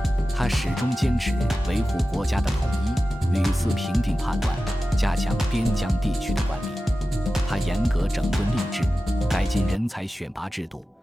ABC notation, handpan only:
X:1
M:4/4
L:1/16
Q:"Swing 16ths" 1/4=123
K:Gphr
V:1 name="Handpan"
z G F z G f z g f z F d G z f g | z G F z G f z g f z F d G z f g | z F E z F e z f e z E c F z e f | z F E z F e z f e z E c F z e f |
z F E z F e z f e z E c F z e f |]